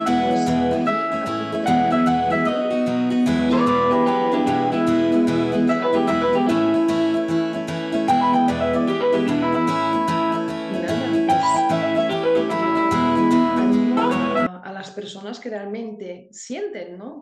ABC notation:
X:1
M:4/4
L:1/8
Q:"Swing" 1/4=149
K:E
V:1 name="Clean electric guitar"
f4 e4 | f e f e d3 z | z [B=d] [Bd] [=GB] [GB] [=DG] [DG] E- | E3 z (3e B =G (3e B G |
E6 z2 | (3=g b g (3=d e d (3=G B G (3=D E E- | E3 z4 z | (3=g b g (3e e e (3=G B G (3E E E- |
E3 z2 B c e |]
V:2 name="Steel-string acoustic guitar"
[E,,B,,E,G,B,E] [E,G,B,E] [E,,B,,E,G,B,E] [E,G,B,E] [E,A,CE] [A,CE] [A,,E,A,CE] [A,CE] | [E,,B,,E,G,B,E] [E,G,B,E] [E,,B,,E,G,B,E] [E,G,B,E] [F,B,DF] [B,DF] [B,,F,B,DF] [B,DF] | [E,,B,,E,G,B,E] [E,G,B,E] [E,,B,,E,G,B,E] [E,G,B,E] [E,G,B,E] [E,G,B,E] [E,,B,,E,G,B,E] [E,G,B,E] | [E,,B,,E,G,B,E] [E,G,B,E] [E,,B,,E,G,B,E] [E,G,B,E] [E,G,B,E] [E,G,B,E] [E,,B,,E,G,B,E] [E,G,B,E] |
[A,,E,A,CE] [A,CE] [A,,E,A,CE] [A,CE] [E,A,CE] [A,CE] [A,,E,A,CE] [A,CE] | [E,,B,,E,G,B,E] [E,G,B,E] [E,,B,,E,G,B,E] [E,G,B,E] [E,G,B,E] [E,G,B,E] [E,,B,,E,G,B,E] [E,G,B,E] | [A,,E,A,CE] [A,CE] [A,,E,A,CE] [A,CE] [E,A,CE] [A,CE] [A,,E,A,CE] [A,CE] | [A,,E,A,CE] [A,CE] [A,,E,A,CE] [A,CE] [E,A,CE] [A,CE] [A,,E,A,CE] [A,CE] |
[E,,B,,E,G,B,E] [E,G,B,E] [E,,B,,E,G,B,E] [E,G,B,E] [E,G,B,E] [E,G,B,E] [E,,B,,E,G,B,E] [E,G,B,E] |]